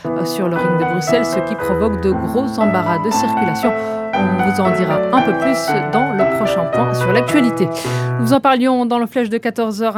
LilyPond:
<<
  \new Staff \with { instrumentName = "Grand piano" } { \time 2/4 \key e \minor \tempo 4 = 116 << { r4 b'8 fis''8 | e''8 c''8 b'4 | r4 e''8 b''8 | a''8 fis''8 e''4 |
g''8 fis''8 e''8 d''8 | g''8 e''8 fis''8 fis''8 | e''8 d''8 dis''8 b'16 dis''16 | e''4 r4 | } \\ { b4 b4 | b2 | c'4 d'4 | c'2 |
b4 a4 | c'4 d'4 | e'4 fis'4 | e'2 | } >> }
  \new Staff \with { instrumentName = "Grand piano" } { \clef bass \time 2/4 \key e \minor e4 dis4 | e4 e,4 | a,4 gis,4 | a,4 a4 |
g,4 fis4 | e4 d4 | c4 b,4 | e4 b,4 | }
>>